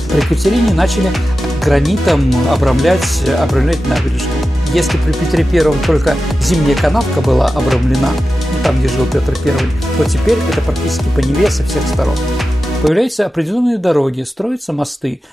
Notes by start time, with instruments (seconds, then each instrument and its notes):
Already playing: analog synth pad D#3 F#3 B3
0.09 sub bass B1, supersaw synth B3 D#4 G#4, closed hi-hat
0.21 kick, clap, closed hi-hat
0.33 closed hi-hat
0.45 sub bass B1, supersaw synth B3 D#4 G#4, open hi-hat
0.56 closed hi-hat
0.68 kick, closed hi-hat
0.80 sub bass B1, supersaw synth B3 D#4 B4, closed hi-hat
0.91 open hi-hat
1.03 closed hi-hat
1.15 sub bass B1, supersaw synth B3 D#4 F#4, kick, clap, closed hi-hat
1.27 closed hi-hat
1.38 sub bass B1, supersaw synth B3 D#4 F#4, cross-stick, open hi-hat
1.50 closed hi-hat
1.62 sub bass E2, analog synth pad E3 G#3, supersaw synth B3 E4 G#4, kick, closed hi-hat
1.85 cross-stick, open hi-hat
1.97 sub bass E2, supersaw synth B3 E4 B4, closed hi-hat
2.09 kick, clap, closed hi-hat
2.20 closed hi-hat
2.32 sub bass E2, supersaw synth B3 E4 B4, open hi-hat
2.44 closed hi-hat
2.56 kick, closed hi-hat
2.67 sub bass E2, supersaw synth B3 E4 C#5, clap, closed hi-hat
2.79 open hi-hat
2.91 cross-stick, closed hi-hat
3.02 sub bass E2, supersaw synth B3 E4 G#4, kick, clap, closed hi-hat
3.14 closed hi-hat
3.26 sub bass E2, supersaw synth B3 E4 G#4, open hi-hat
3.38 closed hi-hat
3.49 sub bass B1, analog synth pad D#3 F#3, supersaw synth B3 D#4 F#4, kick, closed hi-hat
3.73 cross-stick, open hi-hat
3.84 sub bass B1, supersaw synth B3 D#4 G#4, closed hi-hat
3.96 kick, clap, closed hi-hat
4.08 closed hi-hat
4.19 sub bass B1, supersaw synth B3 D#4 G#4, open hi-hat
4.31 closed hi-hat
4.43 kick, closed hi-hat
4.55 sub bass B1, supersaw synth B3 D#4 B4, closed hi-hat
4.66 open hi-hat
4.78 closed hi-hat
4.90 sub bass B1, supersaw synth B3 D#4 F#4, kick, clap, closed hi-hat
5.02 closed hi-hat
5.13 sub bass B1, supersaw synth B3 D#4 F#4, cross-stick, open hi-hat
5.25 closed hi-hat
5.37 sub bass F#1, analog synth pad C#3 G#3, supersaw synth G#3 C#4 F#4, kick, closed hi-hat
5.60 cross-stick, open hi-hat
5.72 sub bass F#1, supersaw synth G#3 C#4 G#4, closed hi-hat
5.84 kick, clap, closed hi-hat
5.95 closed hi-hat
6.07 sub bass F#1, supersaw synth G#3 C#4 G#4, open hi-hat
6.19 closed hi-hat
6.30 kick, closed hi-hat
6.42 sub bass F#1, supersaw synth G#3 C#4 A#4, clap, closed hi-hat
6.54 open hi-hat
6.66 cross-stick, closed hi-hat
6.77 sub bass F#2, supersaw synth G#3 C#4 F#4, kick, clap, closed hi-hat
6.89 closed hi-hat
7.01 sub bass F#2, supersaw synth G#3 C#4 F#4, open hi-hat
7.13 closed hi-hat
7.24 sub bass B1, analog synth pad D#3 B3, supersaw synth B3 D#4 F#4, kick, closed hi-hat
7.48 cross-stick, open hi-hat
7.59 sub bass B1, supersaw synth B3 D#4 G#4, closed hi-hat
7.71 kick, clap, closed hi-hat
7.83 closed hi-hat
7.95 sub bass B1, supersaw synth B3 D#4 G#4, open hi-hat
8.06 closed hi-hat
8.18 kick, closed hi-hat
8.30 sub bass B1, supersaw synth B3 D#4 B4, closed hi-hat
8.41 open hi-hat
8.53 closed hi-hat
8.65 sub bass B1, supersaw synth B3 D#4 F#4, kick, clap, closed hi-hat
8.77 closed hi-hat
8.88 sub bass B1, supersaw synth B3 D#4 F#4, cross-stick, open hi-hat
9.00 closed hi-hat
9.12 sub bass E2, analog synth pad E3 G#3, supersaw synth B3 E4 G#4, kick, closed hi-hat
9.35 cross-stick, open hi-hat
9.47 sub bass E2, supersaw synth B3 E4 B4, closed hi-hat
9.59 kick, clap, closed hi-hat
9.70 closed hi-hat
9.82 sub bass E2, supersaw synth B3 E4 B4, open hi-hat
9.94 closed hi-hat
10.06 kick, closed hi-hat
10.17 sub bass E2, supersaw synth B3 E4 C#5, clap, closed hi-hat
10.29 open hi-hat
10.41 cross-stick, closed hi-hat
10.52 sub bass E2, supersaw synth B3 E4 G#4, kick, clap, closed hi-hat
10.64 closed hi-hat
10.76 sub bass E2, supersaw synth B3 E4 G#4, open hi-hat
10.88 closed hi-hat
10.99 sub bass B1, analog synth pad D#3 F#3, supersaw synth B3 D#4 F#4, kick, closed hi-hat
11.23 cross-stick, open hi-hat
11.34 sub bass B1, supersaw synth B3 D#4 G#4, closed hi-hat
11.46 kick, clap, closed hi-hat
11.58 closed hi-hat
11.70 sub bass B1, supersaw synth B3 D#4 G#4, open hi-hat
11.81 closed hi-hat
11.93 kick, closed hi-hat
12.05 sub bass B1, supersaw synth B3 D#4 B4, closed hi-hat
12.16 open hi-hat
12.28 closed hi-hat
12.40 sub bass B1, supersaw synth B3 D#4 F#4, kick, clap, closed hi-hat
12.52 closed hi-hat
12.63 sub bass B1, supersaw synth B3 D#4 F#4, cross-stick, open hi-hat
12.75 closed hi-hat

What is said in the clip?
При Екатерине начали гранитом обрамлять, обрамлять набережные. Если при Петре I только зимняя канавка была обрамлена, ну там, где жил Петр I, то теперь это практически по Неве со всех сторон. Появляются определенные дороги, строятся мосты.